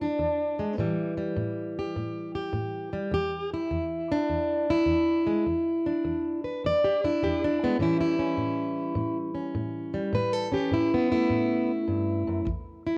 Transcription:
Already playing: E2
0.01 D4
0.19 E2
0.59 G#3
0.78 A2 E3 G3
1.17 G3
1.36 A2
1.79 G4
1.96 A2
2.35 G4
2.53 A2
2.93 G3
3.12 E2 G4
3.54 E4
3.71 E2
4.12 D4
4.29 E2
4.70 E4
4.86 E2
5.27 G#3
5.46 E2
5.86 D4
6.05 E2
6.44 B4
6.64 E2 D5
6.84 G4
7.04 D4 E4
7.23 E2 G4
7.44 D4
7.63 G#3 B3
7.79 A2 E3 G3 C#4 E4
8.01 E4
8.19 C#4
8.37 A2
8.95 A2
9.35 C#4
9.55 A2
9.94 G3
10.13 A2 B4
10.33 A4
10.52 C#4 G4
10.71 A2 E4
10.94 B3
11.12 A3 E4
11.30 A2
11.87 G2
12.27 F#2
12.45 E2, kick
12.86 E4

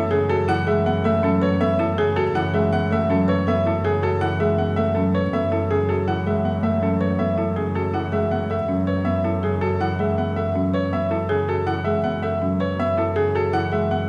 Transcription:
Already playing: F#2 E3 F#3 G#3 A3 B3 E4 A4
0.11 C#3 G#4
0.29 F#4 A4
0.48 E3 E4 F#5
0.67 G#3 G#4 E5
0.86 B3 F#5
1.04 A3 A4 E5
1.23 F#3 C#4 A4
1.42 B4 C#5
1.60 B3 A4 E5
1.79 E4 A4
1.98 C#3 G#4
2.16 F#4 A4
2.35 E3 E4 F#5
2.54 G#3 G#4 E5
2.73 B3 F#5
2.91 A3 A4 E5
3.10 F#3 C#4 A4
3.28 B4 C#5
3.47 B3 A4 E5
3.66 E4 A4
3.84 C#3 G#4
4.03 F#4 A4
4.21 E3 E4 F#5
4.40 G#3 G#4 E5
4.58 B3 F#5
4.76 A3 A4 E5
4.95 F#3 C#4 A4
5.14 B4 C#5
5.33 B3 A4 E5
5.52 E4 A4
5.70 C#3 G#4
5.89 F#4 A4
6.07 E3 E4 F#5
6.26 G#3 G#4 E5
6.44 B3 F#5
6.62 A3 A4 E5
6.81 F#3 C#4 A4
7.01 B4 C#5
7.19 B3 A4 E5
7.38 E4 A4
7.56 C#3 G#4
7.75 F#4 A4
7.93 E3 E4 F#5
8.12 G#3 G#4 E5
8.31 B3 F#5
8.50 A4 E5
8.68 F#3 C#4
8.87 B4 C#5
9.05 B3 E5
9.24 E4 A4
9.43 C#3 G#4
9.61 F#4 A4
9.80 E3 E4 F#5
9.99 G#3 G#4 E5
10.18 B3 F#5
10.36 A4 E5
10.55 F#3 C#4
10.74 B4 C#5
10.92 B3 E5
11.11 E4 A4
11.29 C#3 G#4
11.48 F#4 A4
11.67 E3 E4 F#5
11.85 G#3 G#4 E5
12.04 B3 F#5
12.22 A4 E5
12.42 F#3 C#4
12.60 B4 C#5
12.79 B3 E5
12.97 E4 A4
13.16 C#3 G#4
13.35 F#4 A4
13.53 E3 E4 F#5
13.72 G#3 G#4 E5
13.91 B3 F#5

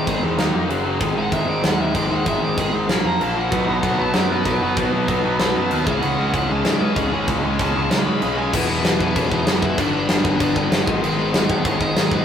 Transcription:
0.07 G#1 G#2 D#3 G#3 G#4, kick, crash
0.23 E2 G#2 D#3 G#3
0.38 D#2 D#3 A#3 D#4, snare, crash
0.54 F2 D#3 A#3 D#4
0.68 F#1 F#2 C#3 F#3, crash
0.85 F#2 C#3 F#3
0.99 G#1 G#2 D#3 G#3, kick, crash
1.15 G#1 G#2 D#3 G#3 F#5
1.32 G#1 G#2 D#3 G#3 E5, kick, crash
1.47 G#1 G#2 D#3 G#3 D5
1.63 D#2 G#2 D#3 G#3 F#5, snare, crash
1.79 D#2 G#2 D#3 G#3 E5
1.95 G#1 G#2 D#3 G#3 D5, kick, crash
2.11 D#2 G#2 D#3 G#3 F#5
2.26 G#1 G#2 D#3 G#3 E5, kick, crash
2.41 G#1 G#2 D#3 G#3 D5
2.56 G#1 G#2 D#3 G#3 G#4, kick, crash
2.73 G#1 G#2 D#3 G#3
2.88 A#1 A#2 F3 A#3 B5, snare, crash
3.04 F2 A#2 F3 A#3 A#5
3.20 A#1 A#2 F3 A#3 A5, crash
3.35 A#2 F3 A#3 F#5
3.51 B1 B2 F#3 B3 D#4, kick, crash
3.66 B1 B2 F#3 B3
3.82 B1 B2 F#3 B3 F#5, kick, crash
3.98 B1 B2 F#3 B3 A5
4.14 F#2 B2 F#3 B3 D5, snare, crash
4.30 F#2 B2 F#3 B3 B4
4.45 B1 B2 F#3 B3 B4, kick, crash
4.61 F#1 B2 F#3 B3
4.77 B1 B2 F#3 B3 D#4, kick, crash
4.92 B1 B2 F#3 B3
5.08 B1 B2 F#3 B3, kick, crash
5.24 B1 B2 F#3 B3
5.39 B1 B2 F#3 B3 B5, snare, crash
5.55 F#2 B2 F#3 B3 A5
5.71 D#2 B2 F#3 B3 A5, crash
5.85 C#2 C#3 E3 G#3 C#4, kick
5.90 F#5
6.01 C#2 C#3 G#3 C#4, crash
6.17 C#2 C#3 G#3 C#4
6.32 C#2 C#3 G#3 C#4 F#5, kick, crash
6.48 C#2 C#3 G#3 C#4 A5
6.64 G#2 C#3 G#3 C#4 D5, snare, crash
6.80 G#2 C#3 G#3 C#4 B4
6.96 C#2 C#3 G#3 C#4 G#4, kick, crash
7.12 G#1 C#3 E3 G#3 C#4
7.27 C#2 C#3 G#3 C#4, kick, crash
7.43 C#2 C#3 G#3 C#4
7.59 C#2 C#3 G#3 C#4 A5, kick, crash
7.75 C#2 C#3 G#3 C#4
7.90 C#2 C#3 G#3 C#4 B5, snare, crash
8.05 G#2 C#3 G#3 C#4
8.22 B1 C#3 G#3 C#4, crash
8.38 C#3 G#3 C#4 G#5
8.53 E1 E2 B2 E3 G#3 B3 E4 B4, kick, crash
8.69 E2 B2 E3
8.85 E1 E2 B2 E3 B3 B4, snare, crash
9.00 E1 E2 B2 E3 B3 B4, kick
9.15 E1 E2 B2 E3 C#4 C#5, kick, crash
9.30 E1 E2 B2 E3 D#4 D#5, kick
9.45 F#1 E2 B2 E3, snare, crash
9.62 E2 B2 E3 E4 E5, kick
9.77 G1 G2 D3 G3 B3 D4 D5, kick, crash
9.93 G2 D3 G3
10.09 G1 G2 D3 G3, snare, crash
10.24 G1 G2 D3 G3 C#4 C#5, kick
10.39 G1 G2 D3 G3 B3 B4, kick, crash
10.55 G1 G2 D3 G3, kick
10.70 G1 G2 D3 G3, snare, crash
10.86 G#1 G#2 D#3 G#3 B3 D#4, kick
11.01 G#1 G#2 D#3 G#3 B3 B4, crash
11.17 G#2 D#3 G#3
11.33 G#1 G#2 D#3 G#3 B3 B4, snare, crash
11.49 G#1 G#2 D#3 G#3, kick
11.63 G#1 G#2 D#3 G#3 C#4 C#5, kick, crash
11.80 G#1 G#2 D#3 G#3 D#4 D#5, kick
11.95 G#1 G#2 D#3 G#3, snare, crash
12.11 G#2 D#3 G#3 B3 D#4 B4, kick

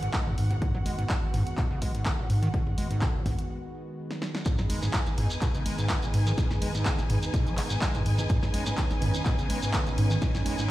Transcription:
Already playing: D#3 G#3 B3 F#4 F#5
0.03 G#2, closed hi-hat
0.13 G#3, kick, clap, closed hi-hat
0.27 G#2, mid tom
0.38 G#2, open hi-hat
0.51 G#2, closed hi-hat, mid tom
0.62 G#2, kick, closed hi-hat
0.75 F#3, mid tom
0.86 G#1 G#3, open hi-hat
0.99 G#2, closed hi-hat
1.09 G#2, kick, clap, closed hi-hat
1.23 G#1
1.34 G#1 G#2, mid tom, open hi-hat
1.47 closed hi-hat
1.57 B2, kick, clap, closed hi-hat
1.71 C#3
1.82 G#1 G#3, kick, open hi-hat
1.95 G#2, closed hi-hat
2.05 D#3, kick, clap, closed hi-hat
2.19 G#2
2.30 G#2, open hi-hat
2.43 D#3, closed hi-hat
2.54 B2, kick, closed hi-hat
2.67 mid tom
2.78 G#1 G#3, open hi-hat
2.91 G#2, closed hi-hat
3.01 D#3, kick, clap, closed hi-hat
3.15 G#1 G#2
3.26 G#1 G#2, kick, mid tom, open hi-hat
3.39 closed hi-hat
4.11 snare
4.22 snare
4.35 snare
4.45 G#2 D#3 G#3 B3 D#4 G#4, kick, closed hi-hat, shekere
4.58 F#3 B4, snare, mid tom, shekere
4.70 G#1 G#3, open hi-hat, ride
4.80 G#2 G#5, snare, closed hi-hat, shekere
4.93 G#2, kick, clap, closed hi-hat, shekere
5.07 G#1, snare, closed hi-hat, shekere
5.18 G#1 G#2, mid tom, open hi-hat, ride
5.30 closed hi-hat, shekere
5.41 B2, kick, clap, closed hi-hat, shekere
5.55 C#3, closed hi-hat, shekere
5.66 G#1 G#3, open hi-hat, ride
5.79 G#2, closed hi-hat, shekere
5.89 D#3, kick, clap, closed hi-hat, shekere
6.03 G#2, closed hi-hat, shekere
6.14 G#2, open hi-hat, ride
6.27 D#3, closed hi-hat, shekere
6.38 B2, kick, snare, closed hi-hat, shekere
6.51 snare, mid tom, shekere
6.62 G#1 G#3, open hi-hat, ride
6.75 G#2, snare, closed hi-hat, shekere
6.85 D#3, kick, clap, closed hi-hat, shekere
6.98 G#1 G#2, snare, closed hi-hat, shekere
7.10 G#1 G#2, mid tom, open hi-hat, ride
7.23 closed hi-hat, shekere
7.33 B2, kick, closed hi-hat, shekere
7.47 F#3, closed hi-hat, shekere
7.57 G#1 G#2, clap, open hi-hat, ride
7.70 G#2, closed hi-hat, shekere
7.81 G#3, kick, clap, closed hi-hat, shekere
7.94 G#2, closed hi-hat, mid tom, shekere
8.06 G#2, open hi-hat, ride
8.18 G#2, closed hi-hat, mid tom, shekere
8.29 G#2 C#4, kick, closed hi-hat, shekere
8.42 F#3, snare, mid tom, shekere
8.54 G#1 G#3, open hi-hat, ride
8.66 G#2, snare, closed hi-hat, shekere
8.77 G#2, kick, clap, closed hi-hat, shekere
8.91 G#1, snare, closed hi-hat, shekere
9.02 G#1 G#2, mid tom, open hi-hat, ride
9.14 closed hi-hat, shekere
9.25 B2, kick, clap, closed hi-hat, shekere
9.39 C#3, closed hi-hat, shekere
9.50 G#1 G#3, open hi-hat, ride
9.63 G#2, closed hi-hat, shekere
9.73 D#3, kick, clap, closed hi-hat, shekere
9.87 G#2, closed hi-hat, shekere
9.98 G#2, open hi-hat, ride
10.11 D#3, closed hi-hat, shekere
10.22 B2, kick, snare, closed hi-hat, shekere
10.35 snare, mid tom, shekere
10.46 G#1 G#3, open hi-hat, ride
10.58 G#2, snare, closed hi-hat, shekere

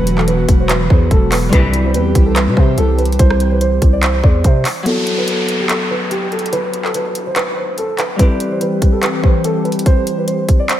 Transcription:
Already playing: E1 E3 F#3 B3 E4 F#4 B4
0.07 closed hi-hat
0.18 A4, clap
0.28 B4, closed hi-hat
0.49 E1, kick, closed hi-hat
0.60 C5
0.69 B4, clap, closed hi-hat
0.90 E2 C5, kick
1.11 E1 A4, kick, closed hi-hat
1.32 B4, clap, open hi-hat
1.49 C2 G2 E3 G3 C4 G4, kick, closed hi-hat
1.53 E4 G4 B4
1.74 closed hi-hat
1.85 C5
1.94 E2 B4, closed hi-hat
2.15 C2, kick, closed hi-hat
2.26 A4
2.36 B4, clap, closed hi-hat
2.47 C3
2.57 C3 C5, kick
2.78 C2 A4, closed hi-hat
2.98 B4, closed hi-hat
3.05 closed hi-hat
3.12 closed hi-hat
3.19 C2 C5, kick, closed hi-hat
3.30 cross-stick
3.40 closed hi-hat
3.52 B4
3.61 C5, closed hi-hat
3.82 C2, kick, closed hi-hat
3.93 D5
4.03 C5, clap, closed hi-hat
4.24 E2 D5, kick
4.44 C3 C5, kick, closed hi-hat
4.65 clap, open hi-hat
4.83 F#3 B3 A4, closed hi-hat, downlifter
4.87 E4 F#4
5.07 closed hi-hat
5.18 B4
5.28 A4, closed hi-hat
5.49 closed hi-hat
5.60 G4
5.69 A4, clap, closed hi-hat
5.91 B4
6.11 G4, closed hi-hat
6.32 A4, closed hi-hat
6.39 closed hi-hat
6.46 closed hi-hat
6.53 B4, closed hi-hat
6.74 closed hi-hat
6.84 A4, clap
6.94 B4, closed hi-hat
7.15 closed hi-hat
7.27 C5
7.36 B4, clap, closed hi-hat
7.57 C5
7.78 A4, closed hi-hat
7.99 B4, clap, closed hi-hat
8.16 E3 G3 C4 G4 B4, kick, closed hi-hat
8.20 E4 G4
8.40 closed hi-hat
8.52 C5
8.61 B4, closed hi-hat
8.82 kick, closed hi-hat
8.92 A4
9.03 B4, clap, closed hi-hat
9.23 C5, kick
9.44 A4, closed hi-hat
9.65 B4, closed hi-hat
9.72 closed hi-hat
9.79 closed hi-hat
9.86 C5, kick, closed hi-hat
10.07 closed hi-hat
10.18 B4
10.28 C5, closed hi-hat
10.49 kick, closed hi-hat
10.60 D5
10.69 C5, clap, closed hi-hat

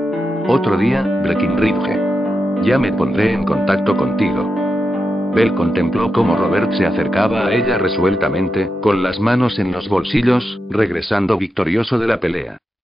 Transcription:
Already playing: D3 A3 D4 F#4
0.13 E3
0.45 F#3
0.74 G2
1.05 D4
1.35 B3
1.64 D3
1.95 D4
2.25 G2
2.57 B3
3.20 G2
3.53 D4
3.87 B3
4.20 D3
4.57 D4
4.94 G2
5.33 B3
6.15 G2
6.20 D3
6.25 B3
6.30 D4
6.35 E4
7.40 G4
7.46 B4
7.52 E5

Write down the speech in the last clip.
Otro día, Breckinridge. Ya me pondré en contacto contigo. Bell contempló cómo Robert se acercaba a ella resueltamente, con las manos en los bolsillos, regresando victorioso de la pelea.